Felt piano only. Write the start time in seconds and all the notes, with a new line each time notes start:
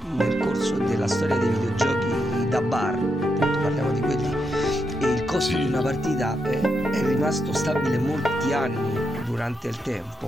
0.20 C5
0.41 A#4
0.61 A4
0.80 G4
1.11 A#4
1.31 A#4
1.41 A4
1.81 A#4
2.12 G4
2.32 G4
2.52 A4
2.82 F#4
3.22 G4
3.42 A#4
3.62 A4
3.83 G4
4.03 F#4
4.33 A4
4.53 A4
4.63 G4
5.03 A4
5.34 F#4
5.54 F#4
5.74 G4
6.05 F#4
6.45 A4
6.64 C5
6.85 A#4
7.05 A4
7.25 G4
7.55 A#4
7.75 A#4
7.85 A4
8.25 A#4
8.56 G4
8.76 G4
8.96 A4